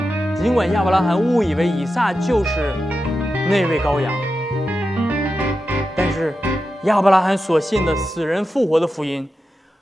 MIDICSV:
0, 0, Header, 1, 7, 480
1, 0, Start_track
1, 0, Key_signature, -3, "minor"
1, 0, Tempo, 588235
1, 567, Time_signature, 4, 2, 24, 8
1, 7634, End_track
2, 0, Start_track
2, 0, Title_t, "Transistor combo organ"
2, 0, Program_c, 0, 18
2, 0, Note_on_c, 0, 75, 63
2, 0, Note_on_c, 0, 82, 60
2, 0, Note_on_c, 0, 84, 70
2, 532, Note_off_c, 0, 82, 0
2, 535, Note_off_c, 0, 75, 0
2, 536, Note_off_c, 0, 84, 0
2, 550, Note_on_c, 0, 87, 75
2, 558, Note_on_c, 0, 77, 74
2, 565, Note_on_c, 0, 80, 60
2, 2462, Note_off_c, 0, 87, 0
2, 2465, Note_off_c, 0, 77, 0
2, 2469, Note_off_c, 0, 80, 0
2, 2469, Note_on_c, 0, 75, 73
2, 2473, Note_on_c, 0, 84, 79
2, 2479, Note_on_c, 0, 82, 63
2, 4381, Note_off_c, 0, 75, 0
2, 4381, Note_on_c, 0, 79, 64
2, 4386, Note_off_c, 0, 82, 0
2, 4390, Note_on_c, 0, 74, 73
2, 6289, Note_off_c, 0, 84, 0
2, 6296, Note_off_c, 0, 79, 0
2, 6300, Note_off_c, 0, 74, 0
2, 6337, Note_on_c, 0, 75, 78
2, 6341, Note_on_c, 0, 72, 62
2, 6343, Note_on_c, 0, 70, 71
2, 6557, Note_off_c, 0, 75, 0
2, 6559, Note_off_c, 0, 72, 0
2, 6560, Note_off_c, 0, 70, 0
2, 7634, End_track
3, 0, Start_track
3, 0, Title_t, "Clean electric guitar"
3, 0, Program_c, 1, 27
3, 82, Note_on_c, 1, 63, 72
3, 1013, Note_off_c, 1, 63, 0
3, 2004, Note_on_c, 1, 75, 91
3, 2135, Note_off_c, 1, 75, 0
3, 2135, Note_on_c, 1, 74, 87
3, 2245, Note_off_c, 1, 74, 0
3, 2376, Note_on_c, 1, 70, 95
3, 2486, Note_off_c, 1, 70, 0
3, 2617, Note_on_c, 1, 63, 50
3, 2727, Note_off_c, 1, 63, 0
3, 2732, Note_on_c, 1, 67, 97
3, 2854, Note_off_c, 1, 67, 0
3, 2856, Note_on_c, 1, 70, 86
3, 2971, Note_off_c, 1, 70, 0
3, 2971, Note_on_c, 1, 72, 98
3, 3093, Note_off_c, 1, 72, 0
3, 3093, Note_on_c, 1, 75, 104
3, 3206, Note_off_c, 1, 75, 0
3, 3206, Note_on_c, 1, 74, 87
3, 3330, Note_off_c, 1, 74, 0
3, 3337, Note_on_c, 1, 72, 84
3, 3447, Note_off_c, 1, 72, 0
3, 3449, Note_on_c, 1, 70, 81
3, 3790, Note_off_c, 1, 70, 0
3, 3818, Note_on_c, 1, 68, 80
3, 3932, Note_off_c, 1, 68, 0
3, 3932, Note_on_c, 1, 67, 79
3, 4052, Note_on_c, 1, 58, 58
3, 4054, Note_off_c, 1, 67, 0
3, 4159, Note_on_c, 1, 62, 93
3, 4164, Note_off_c, 1, 58, 0
3, 4287, Note_off_c, 1, 62, 0
3, 4287, Note_on_c, 1, 67, 99
3, 4389, Note_off_c, 1, 67, 0
3, 4396, Note_on_c, 1, 62, 92
3, 4400, Note_on_c, 1, 67, 79
3, 4405, Note_on_c, 1, 72, 85
3, 4484, Note_off_c, 1, 62, 0
3, 4484, Note_off_c, 1, 67, 0
3, 4485, Note_off_c, 1, 72, 0
3, 4636, Note_on_c, 1, 72, 115
3, 4642, Note_on_c, 1, 67, 91
3, 4644, Note_on_c, 1, 62, 83
3, 4724, Note_off_c, 1, 62, 0
3, 4724, Note_off_c, 1, 72, 0
3, 4725, Note_off_c, 1, 67, 0
3, 4881, Note_on_c, 1, 62, 114
3, 4884, Note_on_c, 1, 72, 110
3, 4885, Note_on_c, 1, 67, 105
3, 4966, Note_off_c, 1, 62, 0
3, 4967, Note_off_c, 1, 72, 0
3, 4968, Note_off_c, 1, 67, 0
3, 5249, Note_on_c, 1, 72, 95
3, 5254, Note_on_c, 1, 67, 87
3, 5260, Note_on_c, 1, 62, 73
3, 5326, Note_off_c, 1, 72, 0
3, 5327, Note_off_c, 1, 67, 0
3, 5328, Note_off_c, 1, 62, 0
3, 6331, Note_on_c, 1, 72, 70
3, 6554, Note_off_c, 1, 72, 0
3, 7634, End_track
4, 0, Start_track
4, 0, Title_t, "Nylon-string guitar"
4, 0, Program_c, 2, 24
4, 316, Note_on_c, 2, 67, 50
4, 337, Note_on_c, 2, 63, 46
4, 471, Note_off_c, 2, 67, 0
4, 481, Note_off_c, 2, 63, 0
4, 553, Note_on_c, 2, 60, 70
4, 558, Note_on_c, 2, 63, 71
4, 563, Note_on_c, 2, 68, 69
4, 709, Note_off_c, 2, 60, 0
4, 712, Note_off_c, 2, 63, 0
4, 714, Note_off_c, 2, 68, 0
4, 796, Note_on_c, 2, 68, 57
4, 811, Note_on_c, 2, 63, 49
4, 951, Note_off_c, 2, 68, 0
4, 958, Note_off_c, 2, 63, 0
4, 1291, Note_on_c, 2, 68, 58
4, 1304, Note_on_c, 2, 63, 53
4, 1439, Note_off_c, 2, 68, 0
4, 1445, Note_off_c, 2, 63, 0
4, 1752, Note_on_c, 2, 68, 62
4, 1773, Note_on_c, 2, 63, 41
4, 1910, Note_off_c, 2, 68, 0
4, 1920, Note_off_c, 2, 63, 0
4, 2235, Note_on_c, 2, 68, 57
4, 2259, Note_on_c, 2, 63, 45
4, 2391, Note_off_c, 2, 68, 0
4, 2403, Note_off_c, 2, 63, 0
4, 2482, Note_on_c, 2, 58, 78
4, 2487, Note_on_c, 2, 63, 75
4, 2497, Note_on_c, 2, 67, 72
4, 2635, Note_off_c, 2, 58, 0
4, 2637, Note_off_c, 2, 63, 0
4, 2643, Note_off_c, 2, 67, 0
4, 2727, Note_on_c, 2, 67, 50
4, 2747, Note_on_c, 2, 63, 41
4, 2878, Note_off_c, 2, 67, 0
4, 2888, Note_off_c, 2, 63, 0
4, 3205, Note_on_c, 2, 67, 59
4, 3227, Note_on_c, 2, 63, 43
4, 3357, Note_off_c, 2, 67, 0
4, 3368, Note_off_c, 2, 63, 0
4, 3691, Note_on_c, 2, 67, 52
4, 3711, Note_on_c, 2, 63, 41
4, 3840, Note_off_c, 2, 67, 0
4, 3850, Note_off_c, 2, 63, 0
4, 4168, Note_on_c, 2, 67, 60
4, 4181, Note_on_c, 2, 63, 46
4, 4318, Note_off_c, 2, 67, 0
4, 4325, Note_off_c, 2, 63, 0
4, 4406, Note_on_c, 2, 60, 91
4, 4410, Note_on_c, 2, 67, 104
4, 4411, Note_on_c, 2, 62, 83
4, 4489, Note_off_c, 2, 60, 0
4, 4490, Note_off_c, 2, 67, 0
4, 4492, Note_off_c, 2, 62, 0
4, 4655, Note_on_c, 2, 60, 91
4, 4655, Note_on_c, 2, 62, 99
4, 4660, Note_on_c, 2, 67, 96
4, 4733, Note_off_c, 2, 62, 0
4, 4735, Note_off_c, 2, 60, 0
4, 4737, Note_off_c, 2, 67, 0
4, 4888, Note_on_c, 2, 60, 100
4, 4889, Note_on_c, 2, 62, 103
4, 4893, Note_on_c, 2, 67, 88
4, 4970, Note_off_c, 2, 62, 0
4, 4971, Note_off_c, 2, 60, 0
4, 4971, Note_off_c, 2, 67, 0
4, 5257, Note_on_c, 2, 60, 100
4, 5261, Note_on_c, 2, 62, 106
4, 5266, Note_on_c, 2, 67, 105
4, 5331, Note_off_c, 2, 60, 0
4, 5331, Note_off_c, 2, 62, 0
4, 5331, Note_off_c, 2, 67, 0
4, 6336, Note_on_c, 2, 63, 88
4, 6342, Note_on_c, 2, 67, 87
4, 6527, Note_off_c, 2, 63, 0
4, 6530, Note_off_c, 2, 67, 0
4, 7634, End_track
5, 0, Start_track
5, 0, Title_t, "Fingered electric bass"
5, 0, Program_c, 3, 33
5, 0, Note_on_c, 3, 43, 99
5, 265, Note_off_c, 3, 43, 0
5, 315, Note_on_c, 3, 40, 78
5, 568, Note_off_c, 3, 40, 0
5, 568, Note_on_c, 3, 41, 101
5, 771, Note_off_c, 3, 41, 0
5, 806, Note_on_c, 3, 53, 89
5, 1117, Note_off_c, 3, 53, 0
5, 1169, Note_on_c, 3, 41, 95
5, 1267, Note_off_c, 3, 41, 0
5, 1284, Note_on_c, 3, 53, 70
5, 1693, Note_off_c, 3, 53, 0
5, 1761, Note_on_c, 3, 53, 102
5, 1871, Note_off_c, 3, 53, 0
5, 1891, Note_on_c, 3, 36, 96
5, 2193, Note_off_c, 3, 36, 0
5, 2241, Note_on_c, 3, 38, 79
5, 2488, Note_on_c, 3, 36, 107
5, 2500, Note_off_c, 3, 38, 0
5, 2692, Note_off_c, 3, 36, 0
5, 2722, Note_on_c, 3, 48, 95
5, 3036, Note_off_c, 3, 48, 0
5, 3081, Note_on_c, 3, 36, 98
5, 3183, Note_off_c, 3, 36, 0
5, 3203, Note_on_c, 3, 48, 80
5, 3613, Note_off_c, 3, 48, 0
5, 3677, Note_on_c, 3, 48, 91
5, 3790, Note_off_c, 3, 48, 0
5, 3809, Note_on_c, 3, 43, 93
5, 4111, Note_off_c, 3, 43, 0
5, 4167, Note_on_c, 3, 38, 74
5, 4407, Note_off_c, 3, 38, 0
5, 4412, Note_on_c, 3, 31, 93
5, 4505, Note_off_c, 3, 31, 0
5, 4644, Note_on_c, 3, 31, 105
5, 4741, Note_off_c, 3, 31, 0
5, 4877, Note_on_c, 3, 31, 101
5, 4977, Note_off_c, 3, 31, 0
5, 5245, Note_on_c, 3, 31, 88
5, 5335, Note_off_c, 3, 31, 0
5, 6328, Note_on_c, 3, 36, 89
5, 6552, Note_off_c, 3, 36, 0
5, 7634, End_track
6, 0, Start_track
6, 0, Title_t, "Muted clean electric guitar strokes"
6, 2491, Note_on_c, 9, 29, 93
6, 2573, Note_off_c, 9, 29, 0
6, 7634, End_track
7, 0, Start_track
7, 0, Title_t, "Muted nylon-string guitar strokes"
7, 6326, Note_on_c, 9, 29, 86
7, 6407, Note_off_c, 9, 29, 0
7, 7634, End_track
0, 0, End_of_file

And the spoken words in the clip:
尽管亚伯拉罕误以为以撒就是那位羔羊。但是，亚伯拉罕所信的死人复活的福音，